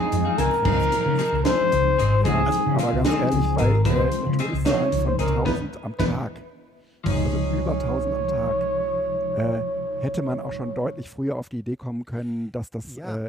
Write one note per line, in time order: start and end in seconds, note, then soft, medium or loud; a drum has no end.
0.00 0.34 F3 medium
0.00 0.35 G#3 medium
0.00 0.15 C4 soft
0.00 0.34 C4 medium
0.00 0.14 D#4 soft
0.00 0.35 D#4 medium
0.00 0.39 F4 medium
0.00 0.14 G#4 medium
0.00 0.40 G#4 medium
0.12 0.24 F2 medium
0.12 0.24 D#5 medium
0.12 closed hi-hat medium
0.25 0.37 C4 soft
0.25 0.37 D#4 medium
0.25 0.38 G#4 medium
0.25 0.38 F5 medium
0.38 0.50 C#2 medium
0.38 0.54 F3 medium
0.38 0.54 C4 medium
0.38 0.54 D#4 medium
0.38 0.55 G#4 medium
0.38 1.43 A#4 medium
0.38 0.64 G#5 medium
0.38 closed hi-hat medium
0.65 0.88 C#2 medium
0.65 0.81 F3 medium
0.65 1.15 F3 medium
0.65 1.15 G#3 medium
0.65 0.81 C4 medium
0.65 1.15 C4 medium
0.65 0.81 D#4 medium
0.65 1.15 D#4 medium
0.65 0.81 G#4 medium
0.65 kick loud
0.65 crash medium
0.92 closed hi-hat medium
1.06 1.17 C#3 medium
1.18 1.34 F3 medium
1.18 1.35 C4 medium
1.18 1.35 D#4 medium
1.18 1.35 G#4 medium
1.18 closed hi-hat medium
1.32 1.44 C#2 medium
1.44 1.95 F3 medium
1.44 1.62 F3 medium
1.44 1.95 G#3 medium
1.44 1.95 C4 soft
1.44 1.62 C4 medium
1.44 1.62 D#4 medium
1.44 1.95 D#4 medium
1.44 1.61 G#4 medium
1.44 2.21 C5 medium
1.44 snare loud
1.44 closed hi-hat medium
1.60 muted fretless electric bass stroke soft
1.72 1.96 C#2 medium
1.72 closed hi-hat medium
1.98 2.23 G#1 medium
1.98 2.15 C4 soft
1.98 2.15 D#4 soft
1.98 2.14 G#4 soft
1.98 closed hi-hat medium
2.24 2.48 C#2 medium
2.24 2.41 F3 medium
2.24 2.75 F3 medium
2.24 2.75 G#3 medium
2.24 2.41 C4 medium
2.24 2.75 C4 medium
2.24 2.41 D#4 medium
2.24 2.76 D#4 medium
2.24 2.78 G#4 medium
2.24 2.42 G#4 medium
2.24 kick medium
2.24 closed hi-hat medium
2.52 closed hi-hat medium
2.66 2.77 C#3 medium
2.77 2.95 F3 medium
2.77 2.95 C4 medium
2.77 2.95 D#4 medium
2.77 3.05 F4 medium
2.77 2.95 G#4 medium
2.77 closed hi-hat soft
2.93 3.04 C#2 medium
3.04 3.55 F3 medium
3.04 3.22 F3 soft
3.04 3.55 G#3 medium
3.04 3.22 C4 medium
3.04 3.55 C4 medium
3.04 3.21 D#4 medium
3.04 3.55 D#4 medium
3.04 3.58 G#4 medium
3.04 3.21 G#4 medium
3.04 snare medium
3.04 closed hi-hat medium
3.19 muted fretless electric bass stroke soft
3.32 3.56 C#2 medium
3.32 closed hi-hat medium
3.57 3.82 G#1 medium
3.57 3.75 C4 soft
3.57 3.75 D#4 soft
3.57 3.75 G#4 medium
3.57 3.84 A#4 medium
3.57 closed hi-hat medium
3.84 4.08 C#2 medium
3.84 4.01 F3 medium
3.84 4.35 F3 medium
3.84 4.35 G#3 medium
3.84 4.02 C4 medium
3.84 4.35 C4 medium
3.84 4.02 D#4 medium
3.84 4.36 F4 medium
3.84 4.02 G#4 medium
3.84 4.34 C5 medium
3.84 kick medium
3.84 closed hi-hat medium
4.12 closed hi-hat medium
4.26 4.38 C#3 medium
4.39 4.55 F3 medium
4.39 4.55 C4 medium
4.39 4.55 D#4 medium
4.39 4.56 G#4 medium
4.39 closed hi-hat medium
4.53 4.64 C#2 medium
4.65 5.16 C3 soft
4.65 5.15 F3 medium
4.65 4.82 F3 soft
4.65 5.15 G#3 medium
4.65 4.82 C4 medium
4.65 4.82 D#4 medium
4.65 5.15 D#4 medium
4.65 4.82 G#4 medium
4.65 5.03 C#5 medium
4.65 snare medium
4.65 closed hi-hat medium
4.79 muted fretless electric bass stroke soft
4.92 5.16 C#2 medium
4.92 closed hi-hat medium
5.06 5.18 C5 medium
5.19 5.42 C#2 medium
5.19 5.36 C4 soft
5.19 5.35 D#4 soft
5.19 5.35 G#4 soft
5.19 5.44 A#4 medium
5.19 closed hi-hat medium
5.45 5.56 E2 medium
5.45 5.55 E3 medium
5.45 5.55 G#3 medium
5.45 5.54 B3 medium
5.45 5.55 B3 medium
5.45 5.54 D#4 medium
5.45 5.54 E4 medium
5.45 5.52 B4 medium
5.45 kick medium
5.45 snare medium
5.99 6.09 E2 medium
5.99 6.08 E3 medium
5.99 6.08 G#3 medium
5.99 6.08 B3 medium
5.99 6.08 D#4 medium
5.99 6.08 E4 medium
5.99 6.05 B4 medium
5.99 kick medium
5.99 snare medium
7.04 10.92 C#2 medium
7.04 10.94 C3 medium
7.04 10.94 F3 medium
7.04 10.91 F3 medium
7.04 10.93 G#3 medium
7.04 10.93 C#5 medium
7.04 kick medium
7.04 floor tom medium
7.04 open hi-hat medium
7.09 10.95 D#4 medium
7.09 11.00 D#4 medium
7.13 11.03 G#4 medium